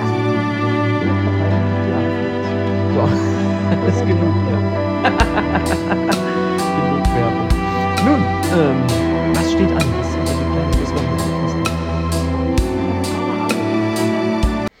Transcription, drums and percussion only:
5.20 kick, closed hi-hat
5.66 closed hi-hat
6.12 cross-stick, closed hi-hat
6.58 closed hi-hat
7.05 kick, closed hi-hat
7.50 kick, closed hi-hat
7.97 cross-stick, closed hi-hat
8.43 closed hi-hat
8.89 closed hi-hat
9.34 closed hi-hat
9.80 cross-stick, closed hi-hat
10.26 closed hi-hat
10.73 kick, closed hi-hat
10.96 cross-stick
11.18 closed hi-hat
11.65 cross-stick, closed hi-hat
12.12 closed hi-hat
12.58 kick, closed hi-hat
13.04 closed hi-hat
13.49 cross-stick, closed hi-hat
13.96 closed hi-hat
14.43 kick, closed hi-hat

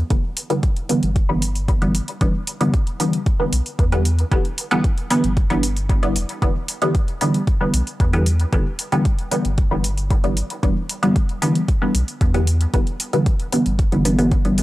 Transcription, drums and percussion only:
0.10 kick, closed hi-hat
0.37 open hi-hat
0.50 closed hi-hat
0.63 kick, closed hi-hat
0.76 closed hi-hat
0.89 open hi-hat
1.03 closed hi-hat
1.16 kick, closed hi-hat
1.42 open hi-hat
1.55 open hi-hat
1.68 kick, closed hi-hat
1.82 closed hi-hat
1.95 open hi-hat
2.08 closed hi-hat
2.21 kick, closed hi-hat
2.47 open hi-hat
2.61 closed hi-hat
2.74 kick, closed hi-hat
2.87 closed hi-hat
3.00 open hi-hat
3.13 closed hi-hat
3.26 kick, closed hi-hat
3.53 open hi-hat
3.66 open hi-hat
3.79 kick, closed hi-hat
3.92 closed hi-hat
4.05 open hi-hat
4.19 closed hi-hat
4.32 kick, closed hi-hat
4.45 closed hi-hat
4.58 open hi-hat
4.71 closed hi-hat
4.84 kick, closed hi-hat
4.98 closed hi-hat
5.10 open hi-hat
5.24 closed hi-hat
5.37 kick, closed hi-hat
5.50 closed hi-hat
5.63 open hi-hat
5.77 open hi-hat
5.89 kick, closed hi-hat
6.03 closed hi-hat
6.16 open hi-hat
6.29 closed hi-hat
6.42 kick, closed hi-hat
6.68 open hi-hat
6.82 closed hi-hat
6.95 kick, closed hi-hat
7.08 closed hi-hat
7.21 open hi-hat
7.34 closed hi-hat
7.47 kick, closed hi-hat
7.74 open hi-hat
7.87 open hi-hat
8.00 kick, closed hi-hat
8.13 closed hi-hat
8.26 open hi-hat
8.40 closed hi-hat
8.53 kick, closed hi-hat
8.79 open hi-hat
8.92 closed hi-hat
9.05 kick, closed hi-hat
9.19 closed hi-hat
9.31 open hi-hat
9.45 closed hi-hat
9.58 kick, closed hi-hat
9.84 open hi-hat
9.97 open hi-hat
10.10 kick, closed hi-hat
10.24 closed hi-hat
10.37 open hi-hat
10.50 closed hi-hat
10.63 kick, closed hi-hat
10.89 open hi-hat
11.03 closed hi-hat
11.16 kick, closed hi-hat
11.29 closed hi-hat
11.42 open hi-hat
11.55 closed hi-hat
11.68 kick, closed hi-hat
11.95 open hi-hat
12.08 open hi-hat
12.21 kick, closed hi-hat
12.34 closed hi-hat
12.47 open hi-hat
12.61 closed hi-hat
12.74 kick, closed hi-hat
12.87 closed hi-hat
13.00 open hi-hat
13.13 closed hi-hat
13.26 kick, closed hi-hat
13.40 closed hi-hat
13.52 open hi-hat
13.66 closed hi-hat
13.79 kick, closed hi-hat
13.92 closed hi-hat
14.05 open hi-hat
14.19 open hi-hat
14.31 kick, closed hi-hat
14.45 closed hi-hat
14.58 open hi-hat

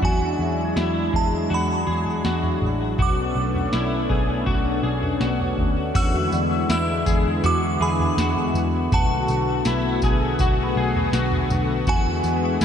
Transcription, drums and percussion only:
0.02 kick, floor tom
0.77 snare
1.14 kick
1.51 floor tom
2.06 floor tom
2.25 snare
2.43 floor tom
2.62 floor tom
2.98 kick, floor tom
3.54 floor tom
3.73 snare
4.10 kick
4.47 kick, floor tom
5.03 floor tom
5.21 snare
5.40 floor tom
5.58 kick, floor tom
5.95 kick, floor tom, crash, tambourine
6.32 tambourine
6.70 snare, tambourine
7.06 kick, tambourine
7.44 floor tom, tambourine
8.00 floor tom
8.18 snare, tambourine
8.36 floor tom
8.55 floor tom, tambourine
8.92 kick, floor tom, tambourine
9.28 tambourine
9.65 snare, tambourine
10.02 kick, tambourine
10.39 kick, floor tom, tambourine
10.95 floor tom
11.13 snare, tambourine
11.31 floor tom
11.50 floor tom, tambourine
11.87 kick, floor tom, tambourine
12.24 tambourine
12.61 snare, tambourine

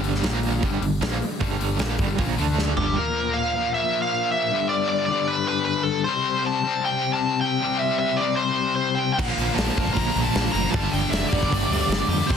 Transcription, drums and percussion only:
0.04 open hi-hat
0.15 snare
0.24 snare, open hi-hat
0.43 open hi-hat
0.63 kick, open hi-hat
0.82 open hi-hat
1.02 snare, open hi-hat
1.22 open hi-hat
1.41 kick, open hi-hat
1.61 open hi-hat
1.79 snare, open hi-hat
1.99 kick, open hi-hat
2.18 kick, open hi-hat
2.39 open hi-hat
2.58 snare
2.77 floor tom
9.19 kick, crash
9.38 open hi-hat
9.58 snare, open hi-hat
9.78 kick, open hi-hat
9.87 kick
9.96 kick, open hi-hat
10.16 open hi-hat
10.35 snare, open hi-hat
10.55 open hi-hat
10.74 kick, open hi-hat
10.93 open hi-hat
11.13 snare, open hi-hat
11.33 kick, open hi-hat
11.43 kick
11.53 kick, open hi-hat
11.73 open hi-hat
11.92 snare, open hi-hat
12.11 open hi-hat
12.30 kick, crash

